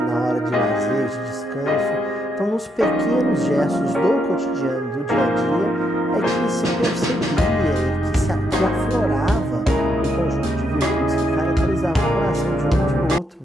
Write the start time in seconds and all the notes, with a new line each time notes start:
Already playing: G#2 G#3 C4 D#4 F4 A#4
0.15 A#4
0.52 G#3 C4 F4 G4 G#4 D#5
0.56 G#3 D#4
1.66 G3 F4 G4 D#5
1.72 G#3
2.81 D#3 F3 G3 A#3 C#4 D#4 F4 G4 D#5
3.58 A#3 C#4 F4
3.95 C#4 F4 G4 A#4
4.70 G#4
5.09 G#2 F3 A#3 C4 D#4 F4 G#4 A#4
5.18 C5
6.21 A#3 F4 G#4 C5
6.26 snare
6.64 snare
6.83 snare
7.02 snare
7.21 snare
7.37 F1 G#3 F4 G4 D#5, kick, closed hi-hat
7.41 D#4 G4
7.76 closed hi-hat
8.14 G1, kick, cross-stick, closed hi-hat
8.52 G#1 G#2 F#3 G#3 A#3 C4 D#4 F#4 G#4 C5, cross-stick, closed hi-hat
8.90 closed hi-hat
9.28 D#4, kick, closed hi-hat
9.66 C#2 C#3 G#3 A#3 C#4 E4 A#4 D#5, kick, closed hi-hat
10.04 closed hi-hat
10.43 D#2 G4, cross-stick, closed hi-hat
10.80 G#3 C#4 E4 G4 G#4, cross-stick, closed hi-hat
10.89 G#4
11.18 closed hi-hat
11.57 kick, closed hi-hat
11.95 A#1 A#2 D3 G#3 C4 D4 F4 G#4, kick, closed hi-hat
12.04 A#4
12.35 closed hi-hat
12.71 C2 D4 G4, kick, closed hi-hat
13.09 D3 G#3 C4 D4 F4 G#4, cross-stick, closed hi-hat